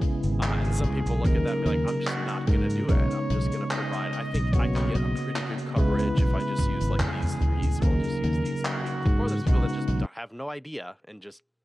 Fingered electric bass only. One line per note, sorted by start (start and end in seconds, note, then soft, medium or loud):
0.24 0.85 G#1 medium
0.84 1.01 C#2 medium
1.06 1.21 B1 medium
1.25 1.42 D#2 loud
1.66 1.83 D#2 loud
2.48 2.81 G#2 medium
2.89 3.06 B1 medium
3.30 3.48 B1 medium
4.35 4.88 B1 medium
4.95 5.12 B1 loud
5.77 6.10 C#2 medium
6.18 6.35 B1 loud
6.81 7.00 G#1 medium
7.82 8.00 D#2 loud
8.24 8.41 D#2 loud
9.06 9.39 G#2 medium
9.47 9.64 B1 loud
9.88 10.06 B1 medium